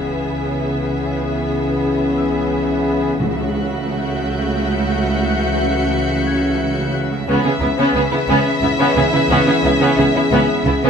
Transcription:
Already playing: C#2 C#3 E3 B3 C#4 G#4 E5 B6, impact
2.17 E6
3.19 C#2 C#3 E3 A3 C#4 F#4 E5 F#6
3.90 G6
4.58 C#7
5.25 E5 F#6
6.27 G#6
6.93 F#6
7.27 C#2 C#3 E3 B3 C#4 G#4 E5
7.44 C#3 B3 G#4
7.61 C#2 C#3 B3 E4
7.77 C#3 B3 C#4
7.94 C#2 C#3 B3 G#4
8.11 C#3 B3 E4
8.28 C#2 C#3 B3 C#4
8.62 C#2 C#3 B3 E4 B5 B6
8.79 C#3 B3 C#4
8.95 C#2 C#3 B3 G#4
9.13 C#3 B3 E4
9.29 C#2 C#3 B3 C#4
9.47 C#3 B3 G#4
9.63 C#2 C#3 B3 E4
9.80 C#3 B3 C#4
9.97 C#2 C#3 B3 G#4
10.15 C#3 B3 E4
10.31 C#2 C#3 B3 C#4
10.65 C#2 C#3 B3 E4
10.83 C#3 B3 C#4

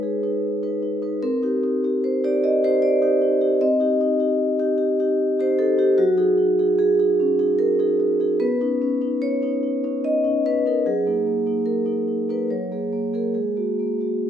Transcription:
Already playing: G#3 D#4 B4 C#5
0.03 G#4
0.23 D#4 B4
0.63 D#4 B4
0.82 D#4
1.02 D#4 B4
1.23 C4 A#4
1.43 D#4 G4
1.63 D#4
1.84 D#4 G4
2.04 C5
2.24 D#4 G4 D5
2.43 G4 D#5
2.63 D#4 G4 C5
2.82 D5
3.02 D#4 G4
3.21 D#4
3.41 D#4 G4
3.61 C4 D#5
3.80 D#4 G4
4.01 D#4
4.20 D#4 G4
4.59 D#4 G4
4.78 G4
5.00 D#4 G4
5.39 D#4 G4 C5
5.59 D#4 A4
5.78 D#4 G4
5.98 F#3 F#4
6.17 D#4 G#4
6.38 D#4
6.59 D#4 G#4
6.79 G#4
6.99 D#4 G#4
7.20 C#4
7.39 D#4 G#4
7.59 A#4
7.79 D#4 G#4
8.00 D#4
8.20 D#4 G#4
8.40 B3 B4
8.61 C#4 D#4
8.82 C#4
9.01 C#4 D#4
9.22 C#5
9.42 C#4 D#4
9.63 D#4
9.84 C#4 D#4
10.04 D#5
10.24 C#4 D#4
10.46 C#4 B4
10.66 C#4 D#4 A#4
10.86 F#3 G#4
11.07 A#3 D#4
11.26 A#3
11.46 A#3 D#4
11.66 A#4
11.86 A#3 D#4
12.08 D#4
12.29 A#3 D#4 B4
12.50 F#3 C#5
12.71 A#3 G#4
12.93 A#3
13.13 A#3 G#4 A#4
13.34 G#3 G#4
13.57 A#3 F#4
13.79 A#3
14.00 A#3 F#4

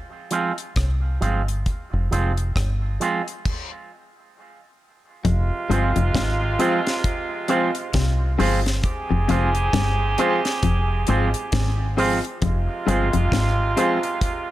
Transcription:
0.31 F3 G#3 C4 F4, closed hi-hat
0.58 closed hi-hat
0.76 C2, kick, cross-stick, closed hi-hat
1.21 G1 F3 G#3 C4 F4, closed hi-hat
1.48 closed hi-hat
1.66 kick, closed hi-hat
1.93 F1
2.11 F1 F3 G#3 C4 F4, closed hi-hat
2.37 closed hi-hat
2.56 G1, kick, cross-stick, closed hi-hat
3.00 F3 G#3 C4 F4, closed hi-hat
3.28 closed hi-hat
3.45 kick, crash
5.24 F1 F2 C3 G#3 F4, kick, closed hi-hat
5.70 G1 G2 F3 G#3 C4 F4 G#4 C5, closed hi-hat
5.96 F1 F2, closed hi-hat
6.15 G#1 G#2, kick, snare, closed hi-hat
6.59 F3 G#3 C4 F4 G#4 C5, closed hi-hat
6.85 muted clean electric guitar stroke, snare, closed hi-hat
7.04 kick, closed hi-hat
7.48 F3 G#3 C4 F4 G#4 C5, closed hi-hat
7.75 closed hi-hat
7.93 C2 C3, kick, snare, closed hi-hat
8.38 G1 G2 F3 G#3 C4 F4 G#4 C5, open hi-hat
8.66 snare, closed hi-hat
8.83 C3 G4 G#4, kick, closed hi-hat
9.11 F1 F2
9.28 F1 F2 F3 G#3 C4 F4 G#4 C5, closed hi-hat
9.55 closed hi-hat
9.73 G1 G2, kick, snare, closed hi-hat
10.18 F3 G#3 C4 F4 G#4 C5, closed hi-hat
10.45 snare, closed hi-hat
10.63 F1 F2, kick, closed hi-hat
11.07 G#1 G#2 F3 G#3 C4 F4 G#4 C5, closed hi-hat
11.34 closed hi-hat
11.52 G#1 G#2, kick, snare, closed hi-hat
11.97 F3 G#3 C4 F4 G#4 C5, open hi-hat
12.25 closed hi-hat
12.42 F1 F2 C3 G#3 F4, kick, closed hi-hat
12.86 G1 G2 F3 G#3 C4 F4 G#4 C5, closed hi-hat
13.13 F1 F2, closed hi-hat
13.32 G#1 G#2, kick, snare, closed hi-hat
13.76 F3 G#3 C4 F4 G#4 C5, closed hi-hat
14.03 muted clean electric guitar stroke, closed hi-hat
14.21 kick, closed hi-hat

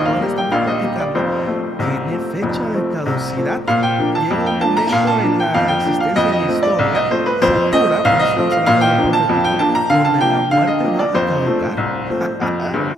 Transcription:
Already playing: D#2 D#3
0.06 F5
0.21 G3 A#3 G4
0.38 G5
0.52 A#1 A#2 F5
0.67 D#5
0.84 G3 A#3 G4
1.00 D5
1.15 F1 F2 C5
1.47 F3 A3 C4
1.79 C2 C3
2.11 F3 A3 C4
2.42 F1 F2
2.74 F3 A3 C4
3.06 C2 C3
3.37 F3 A3 C4
3.68 A#2 F5
3.83 G5
3.99 F3 A#3 D4
4.15 A5
4.31 F2
4.46 G5
4.61 F3 A#3 D4 A5
4.77 A#5
4.92 A#2 F5
5.07 A5
5.23 F3 A#3 D4
5.40 G5
5.54 F2 F5
5.68 G5
5.85 F3 A#3 D4
6.00 F5
6.16 F2 D#5
6.32 D#5
6.48 F3 A3 C4
6.63 D5
6.79 C2
6.95 D#5
7.11 F3 A3 C4 C5
7.26 B4
7.42 F2 C5
7.73 F3 A3 C4 D#5
8.05 C2 F5
8.20 D#5
8.36 F3 A3 C4
8.52 F5
8.66 A#2 F5
8.81 G5
8.98 F3 A#3 D4
9.13 A5
9.29 F2
9.44 G5
9.59 F3 A#3 D4 A5
9.75 A#5
9.90 D3 F5
10.05 A5
10.21 F3 A#3 D4 G5
10.51 D3 F5
10.67 D#5
10.83 F3 A#3 D4
10.99 D5
11.15 F2 C5
11.46 F3 A3 C4
11.77 C2
12.10 F3 A3 C4
12.41 F2
12.74 G1 G2

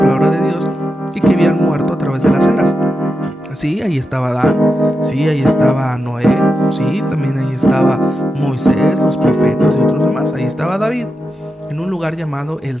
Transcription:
Already playing: D#3 G3 C4 G4
1.23 D#3 G3
1.28 C4 F4
2.24 D#3 G3
2.28 C4 F4
4.43 D#3 G#3
4.48 B3 D#4
5.45 D#3 G#3 B3 D#4
6.24 D#3 G3
6.29 C4 G4
7.63 D#3 G3
7.67 C4 F4
8.66 D#3 G3 C4 D#4
9.24 D#3 G#3 B3 F#4
9.60 D#3 G#3
9.67 B3 D#4

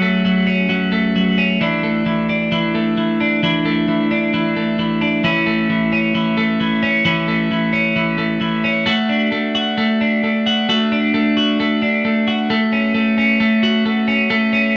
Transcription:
Already playing: F#3 C#4
0.02 A3
0.25 F#3
0.47 C#4
0.69 F#3
0.92 A3
1.16 F#3
1.38 C#4
1.61 E3 D4
1.83 A3
2.06 E3
2.29 D4
2.52 E3
2.75 A3
2.97 E3
3.21 D4
3.43 E3 D4
3.65 A3
3.88 E3
4.11 D4
4.34 E3
4.56 A3
4.79 E3
5.01 D4
5.24 E3 C#4
5.47 A3
5.70 E3
5.93 C#4
6.15 E3
6.37 A3
6.60 E3
6.83 C#4
7.05 E3 C#4
7.28 A3
7.51 E3
7.73 C#4
7.96 E3
8.18 A3
8.41 E3
8.64 C#4
8.86 A3 F#4
9.09 D4
9.32 A3
9.55 F#4
9.78 A3
10.01 D4
10.24 A3
10.46 F#4
10.69 A3 F#4
10.92 D4
11.14 A3
11.37 F#4
11.60 A3
11.82 D4
12.05 A3
12.28 F#4
12.50 A3
12.73 C#4
12.95 A3
13.18 C#4
13.40 A3
13.63 F#4
13.86 A3
14.08 C#4
14.30 A3
14.53 C#4

